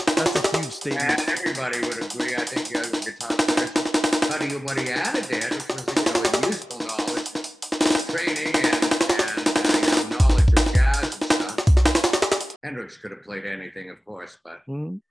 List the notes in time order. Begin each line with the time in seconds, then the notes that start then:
0.08 snare, open hi-hat
0.17 snare, open hi-hat
0.26 snare, open hi-hat
0.36 snare, open hi-hat
0.44 snare, open hi-hat
0.54 snare, open hi-hat
0.63 open hi-hat
0.73 closed hi-hat
0.81 open hi-hat
0.91 snare
1.00 open hi-hat
1.09 snare
1.18 snare, open hi-hat
1.28 snare
1.37 open hi-hat
1.46 snare
1.55 open hi-hat
1.73 open hi-hat
1.83 snare
1.92 open hi-hat
2.01 snare
2.10 open hi-hat
2.20 snare
2.28 open hi-hat
2.38 snare
2.47 open hi-hat
2.56 snare
2.65 open hi-hat
2.75 snare
2.84 open hi-hat
2.93 snare
3.02 open hi-hat
3.21 open hi-hat
3.30 snare
3.39 snare, open hi-hat
3.48 snare, open hi-hat
3.57 snare, open hi-hat
3.67 closed hi-hat
3.76 snare, open hi-hat
3.85 snare
3.94 snare, open hi-hat
4.04 snare, open hi-hat
4.13 snare, open hi-hat
4.22 snare, open hi-hat
4.31 open hi-hat
4.41 snare
4.50 open hi-hat
4.68 open hi-hat
4.78 snare
4.86 open hi-hat
4.96 snare
5.05 open hi-hat
5.14 snare
5.23 open hi-hat
5.33 snare
5.41 open hi-hat
5.51 snare
5.60 open hi-hat
5.70 snare
5.78 open hi-hat
5.88 snare
5.97 snare, open hi-hat
6.06 snare, open hi-hat
6.15 snare, open hi-hat
6.25 snare, open hi-hat
6.34 snare, open hi-hat
6.43 snare, open hi-hat
6.52 open hi-hat
6.62 closed hi-hat
6.71 open hi-hat
6.80 snare
6.89 open hi-hat
6.99 snare
7.08 snare, open hi-hat
7.17 snare
7.26 open hi-hat
7.35 snare
7.44 open hi-hat
7.62 open hi-hat
7.72 snare
7.81 snare, open hi-hat
7.86 snare, open hi-hat
7.90 snare, open hi-hat
7.95 snare, open hi-hat
7.99 open hi-hat
8.09 snare
8.18 open hi-hat
8.27 snare
8.36 open hi-hat
8.46 snare
8.54 snare, open hi-hat
8.64 snare, open hi-hat
8.73 snare, open hi-hat
8.82 snare, open hi-hat
8.91 snare, open hi-hat
9.01 snare, open hi-hat
9.09 snare, open hi-hat
9.19 snare, open hi-hat
9.28 open hi-hat
9.37 snare
9.46 snare, open hi-hat
9.56 snare, open hi-hat
9.65 snare, open hi-hat
9.69 snare, open hi-hat
9.74 snare, open hi-hat
9.83 snare, open hi-hat
9.88 snare, open hi-hat
9.92 snare, open hi-hat
9.97 snare, open hi-hat
10.01 open hi-hat
10.11 snare
10.20 kick, open hi-hat
10.30 snare
10.38 kick, open hi-hat
10.48 kick
10.57 snare, open hi-hat
10.66 snare
10.75 kick, open hi-hat
10.94 open hi-hat
11.03 snare
11.12 open hi-hat
11.21 snare
11.30 snare, open hi-hat
11.40 snare
11.49 open hi-hat
11.58 snare
11.67 kick, open hi-hat
11.77 snare
11.86 snare, open hi-hat
11.95 snare, open hi-hat
12.04 snare, open hi-hat
12.13 snare, open hi-hat
12.22 snare, open hi-hat
12.32 snare, open hi-hat
12.41 open hi-hat
12.50 closed hi-hat